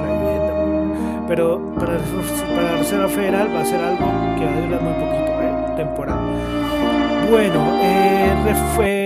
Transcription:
Already playing: D#2 G#3 D#4 D#5
0.20 G3 G4
0.60 D#4
0.98 A#3
1.38 G4
1.76 A#1 D4 D5
2.50 A#3 D4 F4
3.27 A#3 D4 F4 G4 G5
3.99 A1 F4 F5
4.69 C4 D#4 F4 D#5
5.40 C4 F4
6.09 A#1 D4 D5
6.81 A#3 D4 F4
7.54 A#3 D4 F4 G4 G5
8.22 D2 F4 F5

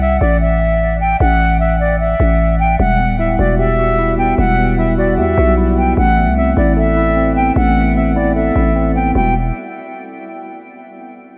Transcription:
Already playing: C2
0.01 E5
0.21 A1 D5
0.41 E5
1.01 G5
1.20 A1 F#5
1.60 E5
1.80 D5
2.00 E5
2.20 A1
2.60 G5
2.79 E1 G3 F#5
2.99 B3
3.09 D1
3.19 E4 E5
3.39 E1 F#4 D5
3.59 G4 E5
3.79 F#4
3.99 E4
4.18 B3 G5
4.38 E1 G3 F#5
4.58 B3
4.78 E4 E5
4.98 F#4 D5
5.18 E2 G4 E5
5.38 B1 F#4
5.58 E4
5.77 B3 G5
5.97 A1 A3 F#5
6.17 B3
6.27 C2
6.37 C4 E5
6.57 A1 E4 D5
6.77 A4 E5
6.97 E4
7.17 C4
7.36 B3 G5
7.56 A1 A3 F#5
7.76 B3
7.96 C4 E5
8.16 E4 D5
8.36 A4 E5
8.56 A1 E4
8.76 C4
8.95 B3 G5
9.15 E1 G3 B3 E4 F#4 G5

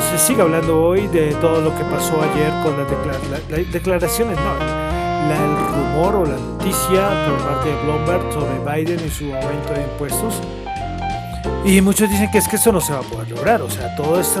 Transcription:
Already playing: A#1 D#3 F3 A#3 D#4 G#4
0.17 muted upright bass stroke, open hi-hat
0.28 F1 C#3 F3 A#3 C#4 D#4 G#4, open hi-hat
0.63 G#1, cross-stick, closed hi-hat
0.96 A#1 G3 C4 F4 A#4, open hi-hat
1.30 G#1 D#3 D#4, closed hi-hat
1.54 snare, open hi-hat
1.64 F1 F3 F4, open hi-hat
1.87 G3 C4 F4 A#4
1.98 cross-stick, closed hi-hat
2.20 G3 C4 F4 G4 A#4, muted upright bass stroke, snare, open hi-hat
2.32 A#1 F3 F4, open hi-hat
2.66 C#3 C#4, closed hi-hat
2.88 G#3 C#4 G4 C5, kick, open hi-hat
3.00 F1
3.12 snare
3.23 snare
3.34 snare
3.55 F2, kick, crash
3.67 A#1
3.89 kick
4.00 closed hi-hat
4.05 A#2 A#3
4.22 F2, open hi-hat
4.34 C2 C#3 C#4, open hi-hat
4.58 D#3 D#4
4.68 cross-stick, closed hi-hat
4.90 F3 F4, kick, crash
5.01 A#1
5.35 E3 G3 A3 D4 G4, closed hi-hat
5.57 F3 A#3 D#4 G#4, open hi-hat
5.68 C2 F3, open hi-hat
5.72 F4
6.04 F#3 B3 E4 A4, cross-stick, closed hi-hat
6.25 F3 A#3 D#4 G#4, open hi-hat
6.36 A#1, open hi-hat
6.59 F3 A#3 D#4 G#4, snare
6.71 C3 C4, closed hi-hat
6.93 snare
7.05 C2 D#3, open hi-hat
7.09 D#4
7.27 C#3 F3 A#3 C#4 D#4 G#4
7.39 C3 C4, cross-stick, closed hi-hat
7.61 A#2 A#3, kick, crash
7.72 D2
8.06 C4 F4 A#4 D5, closed hi-hat
8.39 A#1 C4 F4 A#4 D5, open hi-hat
8.86 snare
8.97 snare
9.07 G1, kick, crash
9.33 E5
9.41 C2 D4 G4 A4 A#4, hi-hat pedal, ride
9.46 D5
9.64 E5, ride
9.75 A1 D5, ride
10.09 A#1 G3 C4 F4 A#4 F5, hi-hat pedal, ride
10.31 snare, ride
10.42 G1, ride
10.66 G5
10.76 F1, hi-hat pedal, ride
10.81 F5
10.98 G5, ride
11.10 A#1 F5, snare, ride
11.32 kick
11.44 C2 G3 C4 F4 A4 A5, hi-hat pedal, ride
11.66 snare, ride
11.77 D2, ride
12.00 A5, ride
12.11 F2 G5, hi-hat pedal, ride
12.34 A5, snare, ride
12.45 G2 G5, snare, ride
12.68 kick
12.79 A2 A#5, hi-hat pedal, ride
12.91 snare
13.01 snare, ride
13.12 A#2, ride
13.35 D5, snare
13.46 G2, hi-hat pedal, ride
13.69 snare
13.80 F2 F5, ride
14.02 G5, snare
14.14 E2 A3 D4 G4 A#4 G5, hi-hat pedal, ride

